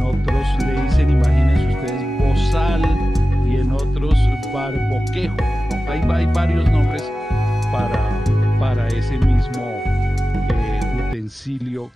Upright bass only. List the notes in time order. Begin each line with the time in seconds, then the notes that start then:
Already playing: F#1
0.92 C#2
1.56 F#1
2.19 F#1
3.15 F#1
4.11 G#1
4.75 G#1
6.02 D#2
6.66 G#1
7.30 G#1
8.26 G#1
9.22 F#1
9.85 F#1